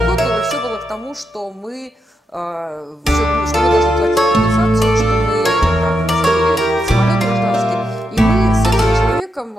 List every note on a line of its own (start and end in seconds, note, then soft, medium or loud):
0.00 0.12 A#1 medium
0.00 0.37 E3 soft
0.00 0.38 G4 soft
0.00 0.15 A#4 loud
0.00 0.38 A#4 soft
0.00 0.15 F5 loud
0.18 0.48 C#5 medium
0.18 0.51 E5 medium
0.51 2.71 D5 medium
3.06 3.96 D2 medium
3.06 3.69 D3 medium
3.06 3.51 D4 medium
3.06 3.54 G4 medium
3.53 4.14 F4 medium
3.53 4.14 A4 medium
3.71 4.22 D4 medium
3.71 4.22 F4 soft
3.71 4.22 A4 medium
4.16 4.77 A4 medium
4.16 4.81 C#5 medium
4.35 5.24 A1 medium
4.35 4.97 A3 medium
4.80 5.41 A4 medium
4.80 5.42 D5 loud
4.99 5.50 D4 medium
4.99 5.50 F4 soft
4.99 5.50 A4 soft
5.45 6.05 A#4 medium
5.45 6.08 C#5 medium
5.62 6.51 E2 medium
5.62 6.24 E3 medium
6.08 6.23 A#4 medium
6.08 6.23 D5 loud
6.24 6.77 E4 medium
6.24 6.77 G4 soft
6.24 6.55 A#4 medium
6.24 6.77 A#4 medium
6.24 6.54 C#5 loud
6.57 6.87 G4 medium
6.57 6.87 A#4 medium
6.88 7.79 A#2 medium
6.88 7.52 G3 medium
6.88 7.19 E4 medium
6.88 7.20 G4 medium
7.21 7.81 A#3 medium
7.21 7.81 F4 medium
7.54 8.05 G4 soft
7.54 8.05 A#4 medium
7.54 8.05 E5 soft
8.17 9.06 A1 medium
8.17 8.79 A3 medium
8.17 8.62 E4 medium
8.17 8.62 G4 medium
8.64 8.71 F4 medium
8.64 8.71 A4 medium
8.72 8.79 G4 medium
8.72 8.79 A#4 medium
8.78 9.20 F4 medium
8.78 9.20 G4 medium
8.78 9.20 A4 medium
8.78 9.20 A4 soft
8.82 9.20 C#5 medium